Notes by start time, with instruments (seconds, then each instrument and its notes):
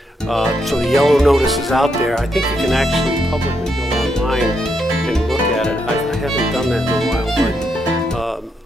0.20 upright bass A1, steel-string acoustic guitar A2
0.34 fiddle B4
0.44 steel-string acoustic guitar E3 A3 C4 E4, mandolin C4 E4 C5 A5, fiddle C5
0.59 fiddle D#5
0.69 upright bass E1, steel-string acoustic guitar E2, fiddle E5
0.84 fiddle C5
0.94 steel-string acoustic guitar E3 A3 C4 E4, mandolin C4 E4 C5 A5, fiddle A4
1.07 steel-string acoustic guitar C4 E4, fiddle E4
1.19 upright bass D2, steel-string acoustic guitar D3, fiddle F4
1.33 fiddle A4
1.44 steel-string acoustic guitar D3 A3 D4 F4, mandolin A3 F4 D5 A5, resonator guitar played with a steel bar A4
1.57 steel-string acoustic guitar D4 F4, resonator guitar played with a steel bar F4
1.69 upright bass A1, steel-string acoustic guitar C3, resonator guitar played with a steel bar C4
1.84 resonator guitar played with a steel bar D4
1.93 steel-string acoustic guitar B2, mandolin A3 F4 D5 A5, resonator guitar played with a steel bar F4
2.17 upright bass A1, steel-string acoustic guitar A2
2.32 fiddle C#5
2.42 steel-string acoustic guitar E3 A3 C4 E4, mandolin C4 E4 C5 A5, fiddle D5
2.56 steel-string acoustic guitar C4 E4, fiddle E5
2.67 upright bass E1, steel-string acoustic guitar E2, fiddle E5
2.92 steel-string acoustic guitar E3 A3 C4 E4, mandolin C4 E4 C5 A5
3.06 steel-string acoustic guitar C4 E4, fiddle A4
3.16 upright bass F1, steel-string acoustic guitar F2
3.41 steel-string acoustic guitar F3 A3 C4 F4, mandolin C4 F4 C5 A5
3.66 upright bass C2, steel-string acoustic guitar C3, fiddle A4
3.90 steel-string acoustic guitar F3 A3 C4 F4, mandolin C4 F4 C5 A5, fiddle D5
4.04 steel-string acoustic guitar C4 F4, fiddle B4
4.15 upright bass A1, steel-string acoustic guitar A2
4.29 fiddle B4
4.40 steel-string acoustic guitar E3 A3 C4 E4, mandolin C4 E4 C5 A5, fiddle C5
4.54 fiddle D#5
4.65 upright bass E2, steel-string acoustic guitar E2, fiddle E5
4.79 fiddle C5
4.89 steel-string acoustic guitar E3 A3 C4 E4, mandolin C4 E4 C5 A5, fiddle A4
5.03 steel-string acoustic guitar C4 E4, fiddle E4
5.15 upright bass D2, steel-string acoustic guitar D3, fiddle F4
5.29 fiddle A4
5.38 steel-string acoustic guitar D3 A3 D4 F4, mandolin A3 F4 D5 A5, resonator guitar played with a steel bar B4
5.53 steel-string acoustic guitar D4 F4, resonator guitar played with a steel bar A4
5.64 upright bass A1, steel-string acoustic guitar A2, resonator guitar played with a steel bar E4
5.78 resonator guitar played with a steel bar F4
5.88 steel-string acoustic guitar D3 A3 D4 F4, mandolin A3 F4 D5 A5, resonator guitar played with a steel bar A4
6.13 upright bass A1, steel-string acoustic guitar A2
6.27 fiddle C#5
6.37 steel-string acoustic guitar E3 A3 C4 E4, mandolin C4 E4 C5 A5, fiddle D5
6.52 steel-string acoustic guitar C4 E4, fiddle E5
6.62 upright bass E1, steel-string acoustic guitar E2, fiddle E5
6.86 steel-string acoustic guitar E3 A3 C4 E4, mandolin C4 E4 C5 A5
7.00 steel-string acoustic guitar C4 E4, fiddle A4
7.12 upright bass A1, steel-string acoustic guitar A2, fiddle G5
7.25 fiddle F5
7.36 steel-string acoustic guitar E3 B3 C4 E4, mandolin C4 E4 B4 A5, fiddle E5
7.50 fiddle C5
7.61 upright bass E2, steel-string acoustic guitar E2
7.75 resonator guitar played with a steel bar A4
7.85 steel-string acoustic guitar E3 B3 C4 E4, mandolin C4 E4 B4 A5, resonator guitar played with a steel bar E4
7.99 steel-string acoustic guitar B3 E4
8.10 upright bass A1, steel-string acoustic guitar A2